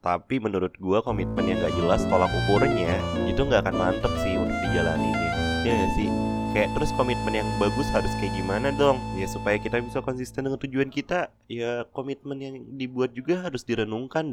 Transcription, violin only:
1.37 1.51 D5 medium
1.53 1.66 C#5 medium
1.68 1.83 D5 medium
1.81 2.13 E5 medium
2.11 2.27 F5 medium
2.26 2.58 G5 medium
2.56 2.73 F5 medium
2.71 2.85 E5 medium
2.86 2.93 D5 medium
2.92 3.01 C#5 medium
3.00 3.17 D5 medium
3.16 3.44 C#5 medium
3.72 3.86 D5 medium
3.88 4.02 C#5 medium
4.03 4.16 D5 medium
4.17 4.46 E5 medium
4.48 4.66 F5 medium
4.64 4.96 G5 medium
4.97 5.16 A5 medium
5.14 5.34 F5 medium
5.32 5.67 G5 medium
5.68 6.03 A5 medium
6.04 9.94 A5 medium

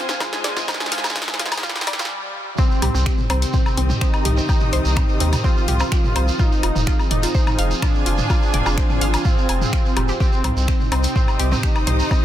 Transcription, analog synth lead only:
0.00 0.11 C4 loud
0.20 1.65 G#3 loud
1.63 2.49 G3 loud
2.59 3.21 C4 loud
3.30 3.92 C4 loud
4.01 5.35 D#4 loud
5.44 6.41 F4 loud
6.39 7.02 D#4 loud
7.11 7.73 D#4 loud
7.82 9.27 D4 loud
9.25 10.11 C4 loud
10.20 10.83 C4 loud
10.92 11.65 C4 loud
11.63 12.24 D#4 loud

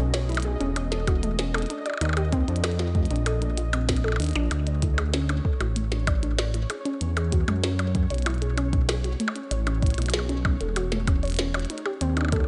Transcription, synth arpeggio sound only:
0.14 0.22 C#5 medium
0.29 0.42 E4 medium
0.45 0.50 G#4 medium
0.60 0.74 C#4 loud
0.76 0.85 C#4 medium
0.92 1.05 A4 medium
1.07 1.16 F#4 medium
1.23 1.32 A3 medium
1.39 1.47 C#4 medium
1.54 1.63 A4 medium
1.70 1.79 D4 medium
1.86 1.94 D5 medium
2.01 2.14 D#4 medium
2.17 2.22 G4 medium
2.32 2.46 C4 loud
2.48 2.57 D4 medium
2.64 2.77 A4 medium
2.79 2.88 F4 medium
2.95 3.04 A3 medium
3.11 3.19 D4 medium
3.26 3.35 A4 medium
3.42 3.51 D4 medium
3.58 3.71 F4 medium
3.73 3.86 C4 medium
3.89 3.97 C4 medium
4.04 4.13 A4 loud
4.20 4.29 D4 medium
4.36 4.44 D4 loud
4.67 4.76 D5 medium
4.82 4.96 E4 medium
4.98 5.03 G#4 medium
5.14 5.27 C#4 loud
5.29 5.38 D4 medium
5.45 5.58 A4 medium
5.60 5.69 F#4 medium
5.76 5.85 A3 medium
5.92 6.01 D4 medium
6.07 6.20 D5 medium
6.23 6.32 D4 medium
6.38 6.47 D5 medium
6.54 6.67 E4 medium
6.70 6.75 G#4 medium
6.85 6.99 C#4 loud
7.01 7.10 C#4 medium
7.17 7.30 G#4 medium
7.32 7.41 F#4 medium
7.48 7.57 G#3 medium
7.63 7.72 C#4 medium
7.79 7.92 C#5 medium
7.95 8.04 C#4 medium
8.10 8.19 C#5 medium
8.26 8.39 E4 medium
8.42 8.47 G#4 medium
8.57 8.71 C#4 loud
8.73 8.82 C#4 medium
8.89 9.02 G#4 medium
9.04 9.13 F#4 medium
9.20 9.29 A3 medium
9.36 9.44 C#4 medium
9.51 9.64 C#5 medium
9.67 9.76 C#4 medium
9.82 9.91 C#5 medium
9.98 10.11 E4 medium
10.14 10.19 G#4 medium
10.29 10.42 C#4 loud
10.45 10.54 C#4 medium
10.61 10.74 A4 medium
10.76 10.85 F#4 medium
10.92 11.01 A3 medium
11.08 11.16 C#4 medium
11.23 11.36 C#5 medium
11.39 11.47 C#4 medium
11.54 11.63 C#5 medium
11.70 11.83 D#4 medium
11.86 11.91 G4 medium
12.01 12.14 C4 loud
12.17 12.26 D4 medium
12.32 12.46 A4 medium

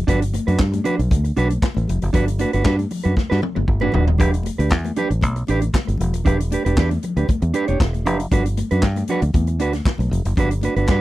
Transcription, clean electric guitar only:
0.07 0.22 D4 medium
0.07 0.22 F#4 medium
0.07 0.21 B4 loud
0.22 muted clean electric guitar stroke medium
0.34 muted clean electric guitar stroke soft
0.47 0.58 D4 medium
0.47 0.58 F#4 medium
0.47 0.58 B4 medium
0.72 muted clean electric guitar stroke soft
0.84 0.99 D4 medium
0.84 0.98 F#4 medium
0.84 0.97 B4 loud
0.98 muted clean electric guitar stroke soft
1.24 muted clean electric guitar stroke soft
1.37 1.51 D4 medium
1.37 1.50 F#4 medium
1.37 1.49 B4 medium
1.50 muted clean electric guitar stroke soft
1.62 muted clean electric guitar stroke soft
1.77 muted clean electric guitar stroke soft
2.02 muted clean electric guitar stroke soft
2.13 2.28 D4 medium
2.13 2.28 F#4 loud
2.13 2.26 B4 medium
2.27 muted clean electric guitar stroke soft
2.39 2.51 D4 medium
2.39 2.52 F#4 medium
2.39 2.52 B4 medium
2.53 2.64 D4 medium
2.53 2.64 F#4 medium
2.53 2.64 B4 medium
2.65 2.80 D4 medium
2.65 2.78 F#4 medium
2.65 2.77 B4 medium
2.78 muted clean electric guitar stroke medium
2.91 muted clean electric guitar stroke soft
3.04 3.15 D4 medium
3.04 3.15 F#4 medium
3.04 3.14 B4 medium
3.17 muted clean electric guitar stroke soft
3.30 3.41 D4 medium
3.30 3.42 F#4 medium
3.30 3.42 B4 medium
3.42 muted clean electric guitar stroke soft
3.55 muted clean electric guitar stroke soft
3.68 muted clean electric guitar stroke soft
3.81 3.93 D4 medium
3.81 3.94 F#4 medium
3.81 3.95 B4 medium
3.94 4.06 D4 medium
3.94 4.06 F#4 medium
3.94 4.06 B4 medium
4.19 4.34 D4 medium
4.19 4.33 G4 medium
4.19 4.32 B4 medium
4.33 muted clean electric guitar stroke soft
4.46 muted clean electric guitar stroke soft
4.58 4.70 D4 medium
4.58 4.70 G4 medium
4.58 4.69 B4 medium
4.85 muted clean electric guitar stroke soft
4.97 5.11 D4 medium
4.97 5.11 G4 medium
4.97 5.10 B4 medium
5.11 muted clean electric guitar stroke medium
5.36 muted clean electric guitar stroke soft
5.48 5.63 D4 medium
5.48 5.62 G4 loud
5.48 5.61 B4 medium
5.62 muted clean electric guitar stroke soft
5.75 muted clean electric guitar stroke soft
5.87 muted clean electric guitar stroke soft
6.14 muted clean electric guitar stroke medium
6.25 6.40 D4 medium
6.25 6.40 G4 medium
6.25 6.38 B4 medium
6.40 muted clean electric guitar stroke soft
6.52 6.63 D4 medium
6.52 6.64 G4 medium
6.52 6.64 B4 medium
6.65 6.76 D4 medium
6.65 6.76 G4 medium
6.65 6.75 B4 medium
6.78 6.92 D4 medium
6.78 6.92 G4 medium
6.78 6.90 B4 medium
6.92 muted clean electric guitar stroke soft
7.03 muted clean electric guitar stroke soft
7.17 7.27 D4 soft
7.17 7.27 G4 medium
7.17 7.27 B4 medium
7.30 muted clean electric guitar stroke soft
7.42 muted clean electric guitar stroke soft
7.54 7.69 D4 medium
7.54 7.68 G4 medium
7.54 7.68 B4 medium
7.68 7.79 D4 soft
7.68 7.79 G4 medium
7.68 7.78 C#5 medium
7.81 muted clean electric guitar stroke soft
7.93 muted clean electric guitar stroke soft
8.06 8.20 D4 medium
8.06 8.20 G4 medium
8.06 8.19 B4 medium
8.20 muted clean electric guitar stroke medium
8.32 8.46 D4 medium
8.32 8.46 F#4 medium
8.32 8.45 B4 medium
8.46 muted clean electric guitar stroke soft
8.58 muted clean electric guitar stroke soft
8.71 8.82 D4 medium
8.71 8.82 F#4 medium
8.71 8.81 B4 medium
8.97 muted clean electric guitar stroke medium
9.09 9.24 D4 medium
9.09 9.23 F#4 medium
9.09 9.22 B4 medium
9.23 muted clean electric guitar stroke soft
9.48 muted clean electric guitar stroke soft
9.60 9.75 D4 medium
9.60 9.75 F#4 medium
9.60 9.73 B4 medium
9.75 muted clean electric guitar stroke soft
9.87 muted clean electric guitar stroke soft
10.01 muted clean electric guitar stroke soft
10.26 muted clean electric guitar stroke soft
10.37 10.52 D4 medium
10.37 10.52 F#4 medium
10.37 10.50 B4 loud
10.52 muted clean electric guitar stroke medium
10.63 10.75 D4 medium
10.63 10.75 F#4 medium
10.63 10.75 B4 medium
10.76 10.88 D4 medium
10.76 10.88 F#4 medium
10.76 10.87 B4 medium
10.89 11.01 D4 medium
10.89 11.01 F#4 medium
10.89 11.01 B4 medium

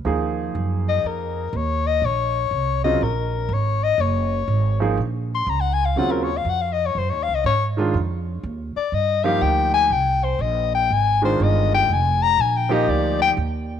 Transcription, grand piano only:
0.05 1.43 F3 medium
0.05 1.43 A#3 medium
0.05 1.44 D#4 medium
0.05 1.44 G#4 medium
2.84 3.00 C#3 medium
2.84 2.99 F#3 medium
2.84 3.00 C4 medium
2.84 3.00 F4 medium
4.80 4.96 F3 medium
4.80 4.96 A#3 medium
4.80 4.97 D#4 medium
4.80 4.97 G#4 medium
5.97 6.26 C#3 medium
5.97 6.26 F#3 medium
5.97 6.27 C4 medium
5.97 6.27 F4 medium
7.77 7.92 D#3 medium
7.77 7.93 G#3 medium
7.77 7.93 D4 medium
7.77 7.93 F4 medium
9.24 9.88 F3 medium
9.24 9.88 A#3 medium
9.24 9.88 D#4 medium
9.24 9.88 G4 medium
11.22 11.85 D#3 medium
11.22 11.85 G#3 medium
11.22 11.85 D4 medium
11.22 11.86 F4 medium
12.69 13.33 F3 medium
12.69 13.33 A#3 medium
12.69 13.33 D#4 medium
12.69 13.34 G4 medium

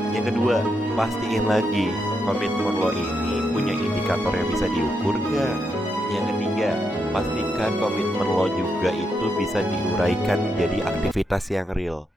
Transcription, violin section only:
0.00 0.37 G#5 loud
0.41 0.89 A#5 loud
0.89 1.38 B5 loud
1.38 1.86 A#5 loud
1.86 2.31 B5 loud
2.35 2.83 C#6 loud
2.83 3.07 D#6 loud
3.07 3.56 E6 loud
3.56 3.78 D#6 loud
3.80 4.28 C#6 loud
4.29 4.77 B5 loud
4.76 5.25 A#5 loud
5.25 5.73 D#6 loud
5.73 6.22 B5 loud
6.22 6.70 G#5 loud
6.70 6.93 F#5 loud
6.95 7.19 E5 medium
7.18 7.67 E6 loud
7.67 8.15 C#6 loud
8.15 8.63 B5 loud
8.64 8.86 A#5 loud
8.88 9.12 G#5 medium
9.12 9.60 B5 loud
9.60 10.09 G#5 loud
10.09 10.57 F#5 loud
10.57 11.11 E5 loud

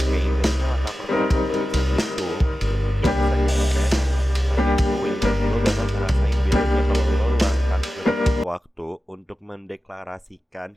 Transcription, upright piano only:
0.00 1.09 G3 medium
0.00 1.10 C4 medium
0.00 1.11 D#4 medium
0.00 1.06 G4 medium
0.00 1.13 A#4 medium
1.09 2.99 G3 medium
1.09 3.00 C4 medium
1.09 3.00 D#4 medium
1.13 3.01 A#4 loud
3.03 4.52 G3 medium
3.03 4.53 A#3 medium
3.03 4.53 D4 medium
3.07 4.54 G4 medium
4.57 5.17 G3 medium
4.57 5.17 A#3 medium
4.57 5.17 D4 medium
4.57 5.18 G4 loud
5.20 6.47 G3 medium
5.20 6.47 A#3 medium
5.20 6.48 D4 medium
5.25 6.49 A#4 medium
6.51 7.99 G3 medium
6.51 8.00 A#3 medium
6.51 8.01 D4 medium
6.55 8.02 G4 medium
8.05 8.44 G3 medium
8.05 8.44 A#3 medium
8.05 8.44 D4 medium
8.05 8.44 A#4 loud

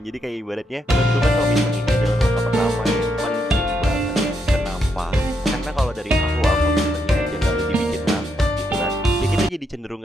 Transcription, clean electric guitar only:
0.90 1.21 F4 medium
1.23 1.69 D4 medium
1.88 2.04 D4 medium
2.53 2.69 A#3 medium
3.51 3.82 F4 medium
3.83 4.29 D4 medium
4.48 4.64 D4 medium
5.13 5.29 C4 medium
6.11 6.42 D#4 loud
6.44 6.90 D4 medium
7.09 7.25 D4 medium
7.74 7.90 A#3 medium
8.72 9.03 G4 loud
9.04 9.49 F4 medium

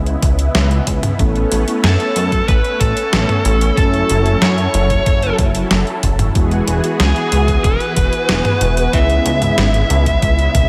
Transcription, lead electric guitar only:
1.84 2.48 A4 medium
2.48 2.78 B4 medium
2.80 3.76 A4 medium
3.77 4.44 A4 medium
4.42 5.35 C#5 loud
7.00 7.64 G#4 medium
7.64 8.97 B4 medium
8.93 10.69 E5 loud

